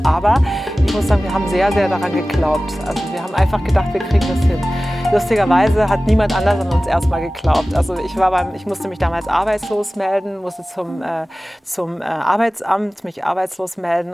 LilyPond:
<<
  \new Staff \with { instrumentName = "Synth pluck" } { \time 4/4 \key g \minor \tempo 4 = 144 bes''4 g''4 d'4 bes''4 | g''4 d'4 bes''4 g''4 | a''4 f''4 c'4 a''4 | f''4 c'4 a''4 f''4 |
bes''4 g''4 d'4 bes''4 | g''4 d'4 bes''4 g''4 | a''4 f''4 c'4 a''4 | f''4 c'4 a''4 f''4 | }
  \new Staff \with { instrumentName = "String section" } { \clef bass \time 4/4 \key g \minor <d g bes g'>1~ | <d g bes g'>1 | <c f a f'>1~ | <c f a f'>1 |
r1 | r1 | r1 | r1 | }
  \new Staff \with { instrumentName = "808-style bass" } { \clef bass \time 4/4 \key g \minor g,,8 g,16 g,,8 r8 g,,8 g,16 g,,4. | g,4. g,,4. r4 | f,,8 c,16 f,,8 r8 f,,8 f,16 f,,4. | ees,,8. f,,8. f,,4 f,,8. f,8. |
g,,8 g,16 g,,8 r8 g,,8 g,16 g,,4. | g,4. g,,4. r4 | r1 | r1 | }
  \new DrumStaff \with { instrumentName = "Drums" } \drummode { \time 4/4 <hh bd>8. <hh bd>16 r8 ss16 bd16 <hh sn>8 <hh bd>8 hh8 hh8 | hh8. hh16 r8 <bd ss>8 hh8 hh32 hh32 hh32 hh32 <hh sn>16 hh16 hh16 hh16 | <hh bd>8. <hh bd>16 r8 ss16 bd16 <hh sn>8 <hh bd>8 hh8 hh8 | hh8. hh16 r8 <bd ss>8 hh8 <hh bd>8 <hh sn>16 hh16 <hh ss>16 hh16 |
<hh bd>8. <hh bd>16 r8. bd16 <hh sn>8 <hh bd>8 hh8 hh8 | hh8. hh16 r8 bd8 hh8 hh32 hh32 hh32 hh32 <hh sn>16 hh16 hh16 hh16 | r4 r4 r4 r4 | r4 r4 r4 r4 | }
>>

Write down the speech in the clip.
Aber ich muss sagen, wir haben sehr, sehr daran geglaubt. Also wir haben einfach gedacht, wir kriegen das hin. Lustigerweise hat niemand anders an uns erstmal geglaubt. Also ich war beim, ich musste mich damals arbeitslos melden, musste zum, äh, zum äh, Arbeitsamt mich arbeitslos arbeitslos melden.